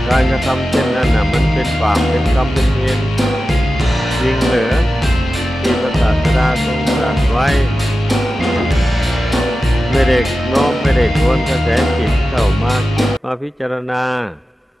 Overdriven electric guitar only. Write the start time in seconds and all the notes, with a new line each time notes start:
0.09 F2 C3 F3 A3 C4
0.41 F2 C3 F3 A3 C4
0.71 F2 C3 F3 A3 C4
1.02 D#3 G3 A#3 D#4
1.33 D#3 G3 A#3 D#4
1.64 D#3 G3 A#3 D#4
1.95 D#3 G3 A#3 D#4
2.25 C#3 F3 G#3 C#4
2.57 C#3 F3 G#3 C#4
2.87 C#3 F3 G#3 C#4
3.18 C#3 F3 G#3 C#4
3.48 C#3 F3 G#3 C#4
3.78 A#2 F3 A#3 D4
4.09 A#2 F3 A#3 D4
4.39 A#2 F3 A#3 D4
4.70 A#2 F3 A#3 D4
5.01 F2 C3 F3 A3 C4
5.32 F2 C3 F3 A3 C4
5.63 F2 C3 F3 A3 C4
5.95 D#3 G3 A#3 D#4
6.24 D#3 G3 A#3 D#4
6.55 D#3 G3 A#3 D#4
6.85 D#3 G3 A#3 D#4
7.16 C#3 F3 G#3 C#4
7.48 C#3 F3 G#3 C#4
7.79 C#3 F3 G#3 C#4
8.09 C#3 F3 G#3 C#4
8.39 C#3 F3 G#3 C#4
8.69 A#2 F3 A#3 D4
9.01 A#2 F3 A#3 D4
9.31 A#2 F3 A#3 D4
9.62 A#2 F3 A#3 D4
9.92 F2 C3 F3 A3 C4
10.23 F2 C3 F3 A3 C4
10.53 F2 C3 F3 A3 C4
10.84 D#3 G3 A#3 D#4
11.13 D#3 G3 A#3 D#4
11.45 D#3 G3 A#3 D#4
11.75 D#3 G3 A#3 D#4
12.05 C#3 F3 G#3 C#4
12.35 C#3 F3 G#3 C#4
12.67 C#3 F3 G#3 C#4
12.98 C#3 F3 G#3 C#4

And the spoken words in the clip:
การกระทำเช่นนั้นน่ะ มันเป็นบาปเป็นกรรมเป็นเวรจริงเหรือที่พระศาสดาทรงตรัสไว้ไม่ได้น้อมไม่ได้ทวนกระแสจิตเข้ามาคิดมาพิจารณา